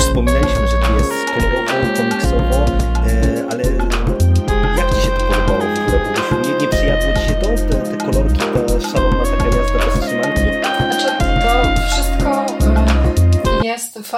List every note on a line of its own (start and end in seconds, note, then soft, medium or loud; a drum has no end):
0.00 1.04 A#1 loud
0.00 8.93 G#3 medium
0.00 0.16 A#3 medium
0.00 4.16 A#3 medium
0.00 0.16 C#4 medium
0.00 4.16 C#4 medium
0.00 0.16 F4 medium
0.00 0.16 G#4 medium
0.00 0.12 C5 loud
0.00 0.17 C5 medium
0.00 shaker soft
0.15 high conga medium
0.27 1.12 C#5 loud
0.27 shaker medium
0.41 0.51 A#3 medium
0.41 0.51 C#4 medium
0.41 0.52 F4 medium
0.41 0.52 G#4 medium
0.41 0.52 C5 medium
0.41 kick medium
0.41 closed hi-hat soft
0.41 low woodblock medium
0.41 shaker soft
0.55 closed hi-hat soft
0.55 high conga medium
0.55 low conga medium
0.55 shaker soft
0.71 closed hi-hat soft
0.83 clap medium
0.83 shaker medium
0.97 1.35 A#3 medium
0.97 1.36 C#4 medium
0.97 1.36 F4 medium
0.97 1.36 G#4 medium
0.97 1.37 C5 medium
0.97 closed hi-hat soft
0.97 high conga medium
0.97 shaker soft
1.10 1.70 A#4 medium
1.10 shaker soft
1.27 closed hi-hat medium
1.27 low woodblock medium
1.38 1.49 F1 medium
1.38 1.79 A#3 medium
1.38 1.79 C#4 medium
1.38 1.79 F4 medium
1.38 1.79 G#4 medium
1.38 1.80 C5 medium
1.38 kick loud
1.38 closed hi-hat soft
1.38 high conga medium
1.38 shaker medium
1.56 shaker soft
1.68 2.26 G4 medium
1.68 clap medium
1.68 closed hi-hat medium
1.68 shaker soft
1.82 2.21 G#3 medium
1.82 2.20 A#3 medium
1.82 2.20 C#4 medium
1.82 2.20 F4 medium
1.82 2.21 C5 medium
1.82 high conga medium
1.82 shaker soft
1.96 closed hi-hat soft
1.96 shaker medium
2.11 closed hi-hat soft
2.11 low woodblock medium
2.11 shaker soft
2.22 3.28 A#1 loud
2.22 2.40 A#3 medium
2.22 2.41 C#4 medium
2.22 2.41 F4 medium
2.22 3.08 F4 medium
2.22 2.41 G#4 medium
2.22 2.42 C5 loud
2.22 kick loud
2.22 closed hi-hat soft
2.22 shaker soft
2.39 high conga medium
2.52 shaker medium
2.66 2.75 A#3 medium
2.66 2.76 C#4 medium
2.66 2.76 F4 medium
2.66 2.76 G#4 medium
2.66 2.77 C5 medium
2.66 kick medium
2.66 closed hi-hat soft
2.66 shaker soft
2.79 closed hi-hat medium
2.79 high conga medium
2.79 low conga medium
2.79 shaker soft
2.95 closed hi-hat soft
2.95 low woodblock medium
3.08 shaker medium
3.22 3.60 A#3 medium
3.22 3.60 C#4 medium
3.22 3.61 F4 medium
3.22 3.61 G#4 medium
3.22 3.61 C5 medium
3.22 closed hi-hat soft
3.22 high conga medium
3.22 shaker soft
3.36 shaker soft
3.51 closed hi-hat soft
3.63 4.12 F1 loud
3.63 4.03 A#3 medium
3.63 4.03 C#4 medium
3.63 4.04 F4 medium
3.63 4.04 G#4 medium
3.63 4.04 C5 medium
3.63 closed hi-hat soft
3.63 high conga medium
3.63 shaker medium
3.80 low woodblock medium
3.80 shaker soft
3.92 clap medium
3.92 closed hi-hat medium
3.92 shaker soft
4.06 4.44 G#3 medium
4.06 4.45 D#4 medium
4.06 4.45 F4 medium
4.06 4.45 G4 medium
4.06 4.46 C5 medium
4.06 high conga medium
4.06 shaker soft
4.20 4.39 F2 medium
4.20 8.92 F3 medium
4.20 13.41 D#4 medium
4.20 6.42 G5 medium
4.20 closed hi-hat soft
4.20 shaker medium
4.36 closed hi-hat soft
4.36 shaker soft
4.47 5.53 F1 loud
4.47 4.64 G#3 medium
4.47 4.65 D#4 medium
4.47 4.65 F4 medium
4.47 4.65 G4 medium
4.47 4.79 G#4 medium
4.47 4.66 C5 medium
4.47 kick loud
4.47 closed hi-hat soft
4.47 shaker soft
4.63 high conga medium
4.63 low woodblock medium
4.77 5.62 C5 loud
4.77 shaker medium
4.90 5.00 G#3 medium
4.90 5.00 D#4 medium
4.90 5.01 F4 medium
4.90 5.01 G4 medium
4.90 5.01 C5 medium
4.90 kick medium
4.90 closed hi-hat soft
4.90 shaker soft
5.04 closed hi-hat soft
5.04 high conga medium
5.04 low conga medium
5.04 shaker soft
5.20 closed hi-hat soft
5.32 clap medium
5.32 shaker medium
5.46 5.84 G#3 medium
5.46 5.85 D#4 medium
5.46 5.85 F4 medium
5.46 5.85 G4 medium
5.46 5.86 C5 medium
5.46 closed hi-hat soft
5.46 high conga medium
5.46 low woodblock medium
5.46 shaker soft
5.61 6.19 G#4 medium
5.61 shaker soft
5.76 closed hi-hat soft
5.87 5.98 C2 medium
5.87 6.27 G#3 medium
5.87 6.27 D#4 medium
5.87 6.28 F4 medium
5.87 6.28 G4 medium
5.87 6.28 C5 medium
5.87 kick loud
5.87 closed hi-hat soft
5.87 high conga medium
5.87 shaker medium
6.05 shaker soft
6.16 6.72 C5 medium
6.16 clap medium
6.16 closed hi-hat medium
6.16 shaker soft
6.30 6.68 G#3 medium
6.30 6.69 D#4 medium
6.30 6.69 F4 medium
6.30 6.69 G4 medium
6.30 6.70 C5 medium
6.30 high conga loud
6.30 low woodblock medium
6.30 shaker soft
6.44 closed hi-hat soft
6.44 shaker medium
6.60 closed hi-hat soft
6.60 shaker soft
6.71 7.77 F1 loud
6.71 6.89 G#3 medium
6.71 6.89 D#4 medium
6.71 6.90 F4 medium
6.71 6.90 G4 medium
6.71 6.90 C5 medium
6.71 7.52 D#5 loud
6.71 kick loud
6.71 closed hi-hat medium
6.71 shaker soft
6.88 high conga medium
7.01 shaker medium
7.14 7.24 G#3 medium
7.14 7.24 D#4 medium
7.14 7.25 F4 medium
7.14 7.25 G4 medium
7.14 7.25 C5 medium
7.14 kick loud
7.14 closed hi-hat soft
7.14 low woodblock medium
7.14 shaker soft
7.27 closed hi-hat soft
7.27 high conga medium
7.27 low conga medium
7.27 shaker soft
7.44 closed hi-hat soft
7.57 shaker medium
7.71 8.09 G#3 medium
7.71 8.09 D#4 medium
7.71 8.09 F4 medium
7.71 8.10 G4 medium
7.71 8.10 C5 medium
7.71 closed hi-hat soft
7.71 high conga medium
7.71 shaker soft
7.85 shaker soft
8.00 closed hi-hat soft
8.00 low woodblock medium
8.12 8.30 G#1 medium
8.12 closed hi-hat soft
8.12 high conga medium
8.12 shaker medium
8.28 8.36 C2 loud
8.28 shaker soft
8.39 8.93 G#3 loud
8.39 8.93 D#4 medium
8.39 8.93 F4 medium
8.39 8.94 G4 medium
8.39 8.94 A#4 loud
8.39 clap medium
8.39 closed hi-hat medium
8.39 shaker soft
8.55 high conga loud
8.55 shaker soft
8.68 8.78 F1 medium
8.68 closed hi-hat soft
8.68 shaker medium
8.84 closed hi-hat soft
8.84 low woodblock medium
8.84 shaker soft
8.95 10.01 F1 loud
8.95 9.13 G#3 medium
8.95 9.13 C#4 medium
8.95 13.41 C#4 medium
8.95 9.13 D#4 medium
8.95 13.63 F4 medium
8.95 9.14 F4 medium
8.95 9.26 C5 medium
8.95 9.14 C5 medium
8.95 13.63 D#5 medium
8.95 kick loud
8.95 closed hi-hat medium
8.95 shaker soft
9.12 high conga medium
9.24 10.01 C#5 medium
9.24 shaker medium
9.38 9.48 G#3 medium
9.38 9.48 C#4 medium
9.38 9.48 D#4 medium
9.38 9.49 F4 medium
9.38 9.49 C5 medium
9.38 kick loud
9.38 closed hi-hat soft
9.38 low woodblock medium
9.38 shaker soft
9.51 closed hi-hat soft
9.51 high conga medium
9.51 low conga medium
9.51 shaker soft
9.68 closed hi-hat soft
9.80 clap medium
9.80 shaker medium
9.94 10.32 G#3 medium
9.94 10.33 C#4 medium
9.94 10.33 D#4 medium
9.94 10.33 F4 medium
9.94 10.34 C5 medium
9.94 closed hi-hat soft
9.94 high conga medium
9.94 shaker soft
10.02 10.09 F5 medium
10.07 10.65 D#5 loud
10.07 shaker soft
10.23 closed hi-hat medium
10.23 low woodblock medium
10.34 10.46 C2 loud
10.34 10.75 G#3 medium
10.34 10.75 C#4 medium
10.34 10.76 D#4 medium
10.34 10.76 F4 medium
10.34 10.76 C5 medium
10.34 kick medium
10.34 closed hi-hat soft
10.34 high conga medium
10.34 shaker medium
10.52 shaker soft
10.63 11.20 G5 loud
10.63 clap medium
10.63 closed hi-hat medium
10.63 shaker soft
10.79 11.17 G#3 medium
10.79 11.17 C#4 medium
10.79 11.18 D#4 medium
10.79 11.18 F4 medium
10.79 11.18 C5 medium
10.79 high conga medium
10.79 shaker soft
10.92 closed hi-hat soft
10.92 shaker medium
11.08 closed hi-hat soft
11.08 low woodblock medium
11.08 shaker soft
11.19 12.25 F1 loud
11.19 11.37 G#3 medium
11.19 11.37 C#4 medium
11.19 11.38 D#4 medium
11.19 11.38 F4 medium
11.19 11.38 C5 medium
11.19 12.28 F5 loud
11.19 kick loud
11.19 closed hi-hat medium
11.19 shaker soft
11.36 high conga medium
11.49 shaker medium
11.62 11.72 G#3 medium
11.62 11.72 C#4 medium
11.62 11.73 D#4 medium
11.62 11.73 F4 medium
11.62 11.73 C5 medium
11.62 kick medium
11.62 closed hi-hat soft
11.62 shaker soft
11.76 closed hi-hat medium
11.76 high conga medium
11.76 low conga medium
11.76 shaker soft
11.92 closed hi-hat soft
11.92 low woodblock medium
12.05 shaker medium
12.19 12.57 G#3 medium
12.19 12.57 C#4 medium
12.19 12.58 D#4 medium
12.19 12.58 F4 medium
12.19 12.58 C5 medium
12.19 closed hi-hat soft
12.19 high conga medium
12.19 shaker soft
12.33 shaker soft
12.48 closed hi-hat medium
12.60 13.09 C2 loud
12.60 13.00 G#3 medium
12.60 13.00 C#4 medium
12.60 13.01 D#4 medium
12.60 13.01 F4 medium
12.60 13.01 C5 medium
12.60 closed hi-hat soft
12.60 high conga medium
12.60 shaker medium
12.76 low woodblock medium
12.76 shaker soft
12.88 clap medium
12.88 closed hi-hat medium
12.88 shaker soft
13.03 13.41 G#3 medium
13.03 13.42 C#4 medium
13.03 13.42 D#4 medium
13.03 13.42 F4 medium
13.03 13.42 C5 medium
13.03 high conga medium
13.03 shaker soft
13.17 13.36 F2 medium
13.17 closed hi-hat soft
13.17 shaker medium
13.33 closed hi-hat soft
13.33 shaker soft
13.43 13.63 D#1 loud
13.43 13.63 C#3 medium
13.43 13.61 A#3 medium
13.43 13.62 C#4 medium
13.43 13.62 F4 medium
13.43 13.63 G4 medium
13.43 13.62 G4 medium
13.43 13.63 C5 medium
13.43 13.63 C5 loud
13.43 kick loud
13.43 closed hi-hat medium
13.43 shaker soft